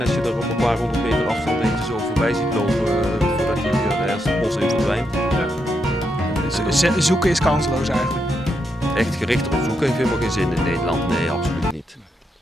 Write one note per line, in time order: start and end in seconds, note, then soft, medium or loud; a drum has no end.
0.00 1.09 F5 medium
0.05 0.23 A#1 medium
0.05 0.16 F3 medium
0.05 0.17 A#3 medium
0.05 0.17 C#4 medium
0.05 0.17 F4 medium
0.05 0.40 F4 medium
0.05 1.10 C#5 medium
0.05 0.40 C#5 medium
0.05 3.18 A#5 medium
0.05 kick medium
0.05 closed hi-hat medium
0.05 muted conga medium
0.05 high conga medium
0.05 low conga medium
0.24 closed hi-hat medium
0.33 low conga medium
0.40 0.58 A#2 medium
0.40 0.51 F3 medium
0.40 0.52 C#4 medium
0.40 0.57 C#4 medium
0.40 0.52 F4 medium
0.40 closed hi-hat soft
0.40 low conga soft
0.51 muted conga medium
0.58 1.08 A#1 loud
0.58 1.08 A#4 medium
0.58 1.12 F5 medium
0.58 snare medium
0.58 closed hi-hat medium
0.58 high conga medium
0.58 low conga medium
0.76 closed hi-hat soft
0.86 low conga medium
0.93 1.04 F3 medium
0.93 1.04 A#3 medium
0.93 1.09 C#4 medium
0.93 1.05 C#4 medium
0.93 1.05 F4 medium
0.93 kick medium
0.93 closed hi-hat soft
0.93 muted conga medium
1.03 low conga soft
1.11 1.61 D#2 medium
1.11 1.21 D#3 medium
1.11 1.22 A#3 medium
1.11 1.22 D#4 medium
1.11 1.27 F#4 medium
1.11 1.22 F#4 medium
1.11 1.27 A#4 medium
1.11 2.15 D#5 medium
1.11 1.30 D#5 medium
1.11 2.15 F#5 medium
1.11 kick medium
1.11 closed hi-hat medium
1.11 high conga medium
1.11 low conga medium
1.29 1.45 A4 medium
1.29 1.47 F5 loud
1.29 closed hi-hat soft
1.38 muted conga medium
1.38 low conga medium
1.45 1.56 D#3 medium
1.45 1.56 A#3 medium
1.45 1.62 D#4 medium
1.45 1.57 D#4 medium
1.45 1.57 F#4 medium
1.45 1.79 A#4 medium
1.45 1.79 F#5 loud
1.45 closed hi-hat soft
1.45 low conga soft
1.55 low conga soft
1.64 1.80 A#1 loud
1.64 1.79 A#4 medium
1.64 snare medium
1.64 closed hi-hat medium
1.64 high conga medium
1.64 low conga medium
1.81 1.97 F#4 medium
1.81 closed hi-hat soft
1.81 muted conga medium
1.90 low conga medium
1.98 2.09 D#3 medium
1.98 2.09 A#3 medium
1.98 2.14 D#4 medium
1.98 2.10 D#4 medium
1.98 2.10 F#4 medium
1.98 closed hi-hat soft
2.08 low conga soft
2.15 2.33 A#1 loud
2.15 2.26 F3 medium
2.15 2.26 A#3 medium
2.15 2.27 C#4 medium
2.15 2.49 C#4 medium
2.15 2.27 F4 medium
2.15 2.49 A#4 medium
2.15 2.32 A#4 medium
2.15 3.20 C#5 medium
2.15 5.29 F5 medium
2.15 kick medium
2.15 closed hi-hat medium
2.15 muted conga medium
2.15 high conga medium
2.15 low conga medium
2.34 2.49 F4 medium
2.34 closed hi-hat medium
2.42 low conga medium
2.49 2.68 A#2 medium
2.49 2.61 F3 medium
2.49 2.61 A#3 medium
2.49 2.62 C#4 medium
2.49 2.67 C#4 medium
2.49 2.62 F4 medium
2.49 closed hi-hat soft
2.49 low conga soft
2.60 muted conga medium
2.68 3.18 A#1 medium
2.68 3.18 F4 medium
2.68 3.17 C#5 medium
2.68 snare medium
2.68 closed hi-hat medium
2.68 high conga medium
2.68 low conga medium
2.86 3.01 F4 medium
2.86 closed hi-hat soft
2.94 low conga medium
3.03 3.14 F3 medium
3.03 3.14 A#3 medium
3.03 3.15 C#4 medium
3.03 3.15 F4 medium
3.03 kick medium
3.03 snare soft
3.03 closed hi-hat soft
3.03 muted conga medium
3.12 low conga soft
3.20 3.71 F1 medium
3.20 3.31 F3 medium
3.20 3.32 A3 medium
3.20 3.32 C4 medium
3.20 3.38 F4 medium
3.20 3.32 F4 medium
3.20 3.37 A4 medium
3.20 4.25 C5 medium
3.20 3.38 C5 medium
3.20 4.25 A5 medium
3.20 kick medium
3.20 closed hi-hat medium
3.20 high conga medium
3.20 low conga medium
3.38 3.54 F4 medium
3.38 3.55 F4 medium
3.38 3.57 C#5 medium
3.38 closed hi-hat medium
3.47 muted conga medium
3.47 low conga medium
3.55 3.66 F3 medium
3.55 3.66 A3 medium
3.55 3.67 C4 medium
3.55 3.72 C4 medium
3.55 3.61 D#4 medium
3.55 3.67 F4 medium
3.55 3.61 C5 medium
3.55 closed hi-hat medium
3.55 low conga soft
3.64 3.90 F#4 medium
3.64 3.89 D#5 medium
3.64 low conga soft
3.73 3.90 C2 loud
3.73 3.89 A4 medium
3.73 snare medium
3.73 closed hi-hat medium
3.73 high conga medium
3.73 low conga medium
3.90 4.07 F4 medium
3.90 4.07 A4 medium
3.90 4.07 F5 loud
3.90 closed hi-hat soft
3.90 muted conga medium
3.99 low conga medium
4.07 4.18 F3 medium
4.07 4.19 A3 medium
4.07 4.19 C4 medium
4.07 4.24 C4 medium
4.07 4.20 F4 medium
4.07 4.14 A4 medium
4.07 4.13 F5 loud
4.07 closed hi-hat medium
4.17 low conga soft
4.25 4.43 A#1 medium
4.25 4.36 F3 medium
4.25 4.37 A#3 soft
4.25 4.37 C#4 medium
4.25 4.37 F4 medium
4.25 4.43 A#4 medium
4.25 5.30 C#5 medium
4.25 4.43 D#5 loud
4.25 6.34 A#5 medium
4.25 kick medium
4.25 closed hi-hat medium
4.25 muted conga medium
4.25 high conga medium
4.25 low conga medium
4.43 4.60 F4 medium
4.43 4.60 C#5 medium
4.43 closed hi-hat soft
4.43 low conga soft
4.51 low conga medium
4.60 4.77 A#2 medium
4.60 4.71 F3 medium
4.60 4.72 A#3 medium
4.60 4.77 C#4 medium
4.60 4.72 C#4 medium
4.60 4.94 F4 medium
4.60 4.73 F4 medium
4.60 4.97 C#5 medium
4.60 closed hi-hat soft
4.69 muted conga medium
4.78 5.28 A#1 medium
4.78 snare medium
4.78 closed hi-hat medium
4.78 high conga medium
4.78 low conga medium
4.96 5.02 A4 medium
4.96 5.02 F5 medium
4.96 closed hi-hat soft
4.96 low conga soft
5.05 low conga medium
5.13 5.24 F3 medium
5.13 5.24 A#3 medium
5.13 5.29 C#4 medium
5.13 5.25 C#4 medium
5.13 5.25 F4 medium
5.13 5.31 F4 medium
5.13 5.32 C#5 medium
5.13 kick medium
5.13 snare soft
5.13 closed hi-hat soft
5.13 muted conga medium
5.30 5.81 D#2 medium
5.30 5.41 F#3 medium
5.30 5.42 A#3 medium
5.30 5.42 D#4 medium
5.30 5.98 F#4 medium
5.30 5.42 F#4 medium
5.30 5.47 A#4 medium
5.30 6.35 D#5 medium
5.30 6.02 D#5 medium
5.30 6.36 F#5 medium
5.30 kick medium
5.30 closed hi-hat medium
5.30 high conga medium
5.30 low conga medium
5.41 low conga soft
5.49 closed hi-hat soft
5.58 muted conga medium
5.58 low conga medium
5.65 5.76 F#3 medium
5.65 5.76 A#3 medium
5.65 5.77 D#4 medium
5.65 5.82 D#4 medium
5.65 5.77 F#4 medium
5.65 closed hi-hat medium
5.83 6.00 A#1 medium
5.83 6.00 A#4 medium
5.83 snare soft
5.83 high conga medium
5.83 low conga medium
6.01 6.17 F#4 medium
6.01 mid tom medium
6.01 muted conga medium
6.10 low conga medium
6.18 6.29 F#3 medium
6.18 6.29 A#3 medium
6.18 6.35 D#4 medium
6.18 6.30 D#4 medium
6.18 6.30 F#4 medium
6.18 floor tom medium
6.28 low conga soft
6.36 6.86 A#1 medium
6.36 6.46 F3 medium
6.36 6.47 A#3 medium
6.36 6.47 C#4 medium
6.36 6.52 A#4 medium
6.36 7.41 C#5 medium
6.36 7.40 F5 soft
6.36 7.40 A#5 medium
6.36 kick medium
6.36 closed hi-hat medium
6.36 muted conga medium
6.36 high conga medium
6.45 low conga medium
6.54 6.69 F4 medium
6.54 closed hi-hat soft
6.71 6.82 F3 medium
6.71 6.82 A#3 medium
6.71 6.87 C#4 medium
6.71 6.83 C#4 medium
6.71 closed hi-hat soft
6.71 low conga medium
6.80 muted conga medium
6.88 7.39 F2 medium
6.88 7.04 A#4 medium
6.88 snare medium
6.88 closed hi-hat medium
6.88 high conga medium
6.97 low conga medium
7.06 7.22 F4 medium
7.06 closed hi-hat soft
7.23 7.34 F3 medium
7.23 7.35 A#3 medium
7.23 7.35 C#4 medium
7.23 kick medium
7.23 closed hi-hat soft
7.23 muted conga medium
7.23 low conga medium
7.40 7.91 F1 loud
7.40 7.52 F3 medium
7.40 7.52 A3 medium
7.40 7.52 C4 medium
7.40 7.57 A4 medium
7.40 8.45 C5 medium
7.40 9.50 F5 medium
7.40 8.45 A5 medium
7.40 kick medium
7.40 closed hi-hat medium
7.40 high conga medium
7.49 low conga medium
7.59 7.74 F4 medium
7.59 closed hi-hat soft
7.68 muted conga medium
7.68 low conga soft
7.75 7.87 F3 medium
7.75 7.87 A3 medium
7.75 7.88 C4 medium
7.75 closed hi-hat soft
7.75 low conga medium
7.94 8.44 C2 medium
7.94 8.10 C5 medium
7.94 snare medium
7.94 closed hi-hat medium
7.94 high conga medium
8.02 low conga medium
8.11 8.28 F4 medium
8.11 closed hi-hat soft
8.11 muted conga medium
8.28 8.39 F3 medium
8.28 8.40 A3 medium
8.28 8.45 C4 medium
8.28 8.40 C4 medium
8.28 closed hi-hat soft
8.28 low conga medium
8.46 8.97 A#1 medium
8.46 8.57 F3 medium
8.46 8.58 A#3 medium
8.46 8.58 C#4 medium
8.46 9.51 C#5 medium
8.46 9.51 A#5 medium
8.46 kick medium
8.46 closed hi-hat medium
8.46 muted conga medium
8.46 high conga medium
8.55 low conga medium
8.65 closed hi-hat medium
8.80 8.92 F3 medium
8.80 8.92 A#3 medium
8.80 8.98 C#4 medium
8.80 8.93 C#4 medium
8.80 closed hi-hat soft
8.80 low conga medium
8.90 muted conga medium
8.99 9.49 F2 medium
8.99 snare medium
8.99 closed hi-hat medium
8.99 high conga medium
9.08 low conga medium
9.17 closed hi-hat soft
9.34 9.45 F3 medium
9.34 9.45 A#3 medium
9.34 9.50 C#4 medium
9.34 kick soft
9.34 snare soft
9.34 closed hi-hat soft
9.34 muted conga medium
9.34 low conga medium
9.51 10.02 D#2 loud
9.51 9.62 A#3 medium
9.51 9.63 D#4 medium
9.51 9.63 F#4 medium
9.51 11.61 A#4 medium
9.51 9.68 A#4 medium
9.51 10.57 D#5 medium
9.51 10.57 F#5 medium
9.51 kick medium
9.51 closed hi-hat medium
9.51 high conga medium
9.60 low conga medium
9.69 closed hi-hat soft
9.78 muted conga medium
9.78 low conga soft
9.87 9.98 A#3 medium
9.87 10.03 D#4 medium
9.87 9.98 D#4 medium
9.87 muted nylon-string guitar stroke medium
9.87 closed hi-hat medium
9.87 low conga medium
10.04 10.55 A#1 medium
10.04 10.21 A#4 medium
10.04 snare medium
10.04 closed hi-hat medium
10.04 high conga medium
10.13 low conga medium
10.22 10.39 F#4 medium
10.22 closed hi-hat soft
10.22 muted conga medium
10.39 10.50 A#3 medium
10.39 10.51 D#4 medium
10.39 10.51 F#4 medium
10.39 closed hi-hat soft
10.39 low conga medium
10.56 11.07 A#1 medium
10.56 10.68 F3 medium
10.56 10.68 A#3 medium
10.56 10.68 C#4 medium
10.56 10.68 F4 medium
10.56 10.74 A#4 medium
10.56 11.61 C#5 medium
10.56 11.71 F5 medium
10.56 kick medium
10.56 closed hi-hat medium
10.56 muted conga medium
10.56 high conga medium
10.66 low conga medium
10.75 10.91 F4 medium
10.75 closed hi-hat soft
10.92 11.03 F3 medium
10.92 11.03 A#3 medium
10.92 11.04 C#4 medium
10.92 11.09 C#4 medium
10.92 11.04 F4 medium
10.92 closed hi-hat soft
10.92 low conga medium
11.02 muted conga medium
11.09 11.60 F2 medium
11.09 11.27 A#4 medium
11.09 snare medium
11.09 closed hi-hat medium
11.09 high conga medium
11.18 low conga medium
11.28 11.44 F4 medium
11.28 closed hi-hat soft
11.45 11.55 F3 medium
11.45 11.56 A#3 medium
11.45 11.56 C#4 medium
11.45 muted nylon-string guitar stroke medium
11.45 kick medium
11.45 snare soft
11.45 closed hi-hat soft
11.45 muted conga medium
11.45 low conga medium
11.62 11.71 F1 loud
11.62 11.71 F3 medium
11.62 11.71 A3 medium
11.62 11.71 C4 medium
11.62 11.71 F4 medium
11.62 11.71 A4 medium
11.62 11.71 C5 medium
11.62 kick medium
11.62 closed hi-hat medium
11.62 high conga medium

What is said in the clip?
als je er op een paar honderd meter afstand eentje zo voorbij ziet lopen uh, voordat hij weer ergens het bos in verdwijnt. Ja. En, en ook... Zoeken is kansloos eigenlijk. Echt gericht erop zoeken heeft helemaal geen zin in Nederland. Nee, absoluut niet.